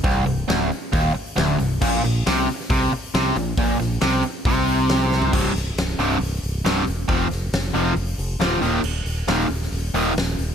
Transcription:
<<
  \new Staff \with { instrumentName = "Overdriven electric guitar" } { \clef bass \time 4/4 \key c \minor \tempo 4 = 136 c,8 c,8 d,8 r8 ees,8 r8 d,8 c,8 | bes,8 bes,8 c8 r8 c8 r8 c8 bes,8 | bes,8 bes,8 c8 r8 c2 | <c, g, c>8 r4 <c, g, c>8 r4 <c, g, c>8 r8 |
<f, c f>8 r4 <f, c f>8 r4 <f, c f>8 <ees, bes, ees>8 | r4 <ees, bes, ees>8 r4 <ees, bes, ees>8 r4 | }
  \new Staff \with { instrumentName = "Fingered electric bass" } { \clef bass \time 4/4 \key c \minor c,,8 c,,8 d,,8 r8 ees,,8 r8 d,,8 c,,8 | bes,,8 bes,,8 c,8 r8 c,8 r8 c,8 bes,,8 | bes,,8 bes,,8 c,8 r8 c,2 | c,,8 c,,8 c,,8 c,,8 c,,8 c,,8 c,,8 e,,8 |
f,,8 f,,8 f,,8 f,,8 f,,8 f,,8 d,,8 ees,,8 | ees,,8 ees,,8 ees,,8 ees,,8 ees,,8 ees,,8 ees,,8 ees,,8 | }
  \new DrumStaff \with { instrumentName = "Drums" } \drummode { \time 4/4 <hho bd>8 hho8 <hho sn>8 hho8 <hho bd>8 hho8 <hho sn>8 hho8 | <cymc bd>8 hho8 <hho sn>8 hho16 sn16 <hho bd>8 hho8 <hho sn>8 hho8 | <hho bd>8 <hho sn>8 <hho sn>8 hho8 <hho bd>8 hho8 <hho sn>8 sn16 tomfh16 | <cymc bd>8 <hho sn>8 <hho sn>8 hho8 hho8 hho8 <hho sn>8 hho8 |
<hho bd>8 <hho sn>8 <hho sn>8 hho8 hho8 hho8 <hho sn>8 hho8 | cymc8 hho8 <hho sn>8 hho16 sn16 hho8 hho8 <hho sn>8 hho8 | }
>>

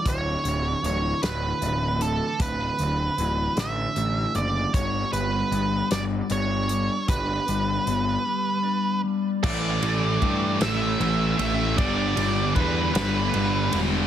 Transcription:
<<
  \new Staff \with { instrumentName = "Lead electric guitar" } { \time 6/8 \key g \lydian \tempo 4. = 51 cis''4 cis''8 b'4 a'8 | b'4. e''4 d''8 | cis''8 b'4 d''8 cis''4 | b'2~ b'8 r8 |
d''4. e''4 e''8 | d''4 b'8 b'4 r8 | }
  \new Staff \with { instrumentName = "Clean electric guitar" } { \clef bass \time 6/8 \key g \lydian d,8 d8 e8 d8 a8 d8 | d,8 d8 e8 d8 a8 d8 | g,8 g8 b8 g8 d'8 g8 | g,8 g8 b8 g8 d'8 g8 |
r2. | r2. | }
  \new Staff \with { instrumentName = "Distorted electric guitar" } { \clef bass \time 6/8 \key g \lydian r2. | r2. | r2. | r2. |
<a, e a>8 <a, e a>8 <a, e a>8 <a, e a>8 <a, e a>8 <a, e a>8 | <g, d g>8 <g, d g>8 <g, d g>8 <g, d g>8 <g, d g>8 <g, d g>8 | }
  \new Staff \with { instrumentName = "Distorted electric guitar" } { \clef bass \time 6/8 \key g \lydian r2. | r2. | r2. | r2. |
<a, e a>8 <a, e a>8 <a, e a>8 <a, e a>8 <a, e a>8 <a, e a>8 | <g, d g>8 <g, d g>8 <g, d g>8 <g, d g>8 <g, d g>8 <g, d g>8 | }
  \new Staff \with { instrumentName = "Picked electric bass" } { \clef bass \time 6/8 \key g \lydian d,,8 d,,8 d,,8 d,,8 d,,4 | d,,8 d,,8 d,,8 a,,8 a,,8 fis,,8 | g,,8 g,,8 g,,8 g,,8 g,,4 | g,,8 g,,8 g,,8 r4. |
a,,8 a,,8 g,8 a,,8 a,,8 a,,8 | g,,8 g,,8 e,8 g,,8 g,,8 e,,8 | }
  \new DrumStaff \with { instrumentName = "Drums" } \drummode { \time 6/8 <hh bd>8 hh8 hh8 <hh sn>8 hh8 hh8 | <hh bd>8 hh8 hh8 <hh sn>8 hh8 hh8 | <hh bd>8 hh8 hh8 <hh sn>8 hh8 hh8 | <hh bd>8 hh8 hh8 r4. |
<cymc bd>8 cymr8 <bd cymr>8 <cymr sn>8 cymr8 cymr8 | <bd cymr>8 cymr8 <bd cymr>8 <cymr sn>8 cymr8 cymr8 | }
>>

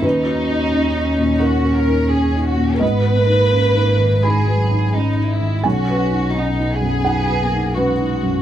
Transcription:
<<
  \new Staff \with { instrumentName = "Violin section" } { \time 4/4 \key gis \minor \tempo 4 = 86 dis'2 fis'8 ais'8 gis'8 fis'8 | b'2 gis'4 dis'8 e'8 | fis'4 dis'8 gis'4. fis'4 | }
  \new Staff \with { instrumentName = "Felt piano" } { \time 4/4 \key gis \minor << { b'2 ais'4 r4 | dis''2 b''2 | gis''2 fis''4 b'4 | } \\ { \tuplet 3/2 { dis,8 fis'8 dis'8 cis'8 dis'8 ais,8 dis'8 ais'8 dis'8 cis'8 dis'8 ais,8 } | \tuplet 3/2 { gis,8 b'8 dis'8 cis'8 dis'8 dis8 dis'8 b'8 dis'8 cis'8 dis'8 dis8 } | \tuplet 3/2 { b,,8 b'8 dis'8 cis'8 dis'8 fis,8 dis'8 b'8 dis'8 cis'8 dis'8 fis,8 } | } >> }
  \new Staff \with { instrumentName = "Cello" } { \time 4/4 \key gis \minor cis'1 | b8 ais4. gis8 fis8 gis4 | cis'4 b4 b8 ais8 gis4 | }
  \new Staff \with { instrumentName = "Double bass" } { \clef bass \time 4/4 \key gis \minor dis,1 | gis,,1 | b,,1 | }
>>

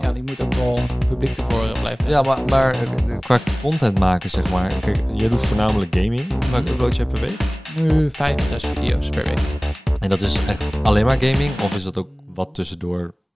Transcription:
<<
  \new Staff \with { instrumentName = "Analog synth bass" } { \clef bass \time 4/4 \key d \mixolydian \tempo 4 = 122 b,,16 r8 b,,8. b,,16 b,,4 b,,8. b,,16 r16 | b,,16 r8 b,,8. b,,16 b,,16 fis,,16 fis,,16 r4. | c,16 r8 c,8. c,16 c,4 c,8. c,16 r16 | c,16 r8 c,8. c,16 c,4 r4 r16 |
d,16 r8 d,8. d,16 d,4 d,8. d,16 r16 | d,16 r8 d,8. d,16 d,8. a,,16 r4 r16 | }
  \new DrumStaff \with { instrumentName = "Drums" } \drummode { \time 4/4 <hh bd>8 hho16 hh16 <hh bd sn>16 hh16 hho16 hh16 <hh bd>8 hho16 hh16 <hh bd sn>16 hh16 hho16 hh16 | <hh bd>16 hh16 hho16 hh16 <hh bd sn>16 hh16 hho16 hh16 <hh bd>8 hho16 <hh sn>16 <hh bd sn>16 hh16 hho16 hh16 | <hh bd>8 hho16 hh16 <hh bd sn>16 hh16 hho16 hh16 <hh bd>8 hho16 hh16 <hh bd sn>16 hh16 hho16 hh16 | <hh bd>8 hho16 hh16 <hh bd sn>16 hh16 hho16 hh16 <hh bd>8 hho16 <hh sn>16 <hh bd sn>16 hh16 hho16 hh16 |
<hh bd>8 hho16 hh16 <hh bd sn>16 hh16 hho16 hh16 <hh bd>8 hho16 hh16 <hh bd sn>16 hh16 hho16 hh16 | <hh bd>8 hho16 hh16 <hh bd sn>16 hh16 hho16 hh16 <hh bd>8 hho16 <hh sn>16 <hh bd sn>16 <hh sn>16 <hho sn>16 <hh sn>16 | }
>>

